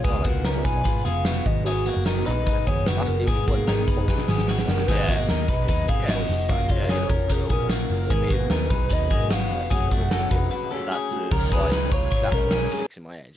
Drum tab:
CC |----------------|----------------|----------------|x---------------|
RD |----------------|----------------|----------------|----------------|
HH |x-x-x-x-x-x-x-x-|x-x-x-x-x-x-x-x-|x-x-x-x---------|--x-x-x-x-x-x-o-|
SD |----o-------o---|----o-------o---|----o---oooooooo|----o-------o---|
BD |o-o---o-o-----o-|--------o-o-----|o-o---o-o-------|o-o---o-o-o-----|

CC |----------------|----------------|----------------|x---------------|
RD |----------------|----------------|----------------|--x-x-x-x-x-x-x-|
HH |x-x-x-x-x-x-x-o-|x-x-x-x-x-x-x-o-|x-x-x-x---------|--------------o-|
SD |----o-------o---|----o-------o---|----o-----------|----o-------o---|
BD |o-o---o-o-o-----|o-o---o-o-o-----|o-o---o---------|o-o---o-o-o-----|